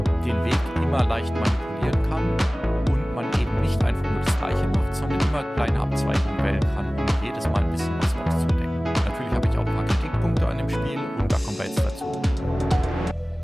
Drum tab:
CC |----------------|----------------|----------------|----------------|
HH |----------------|----------------|----------------|----------------|
CP |----x-------x---|----x-------x---|----x-------x---|----x-------x---|
SD |----o-------o---|----o-------o---|----o-------o---|----o-------o---|
BD |o---o---o---o---|o---o---o---o---|o---o---o---o---|o---o---o---o---|

CC |----------------|----------------|x---------------|
HH |----------------|----------------|xx-xxx-xxx-xxx-x|
CP |----x-------x---|----x-----------|----------------|
SD |----o-------o---|----o-----------|o---o---o---o---|
BD |o---o---o---o---|o---o---o-------|o---o---o---o---|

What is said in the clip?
den Weg immer leicht manipulieren kann und man eben nicht einfach nur das Gleiche macht, sondern immer kleine Abzweigungen wählen kann, um jedes Mal ein bisschen was Neues zu entdecken. Natürlich habe ich auch ein paar Kritikpunkte an dem Spiel und da kommen wir jetzt dazu.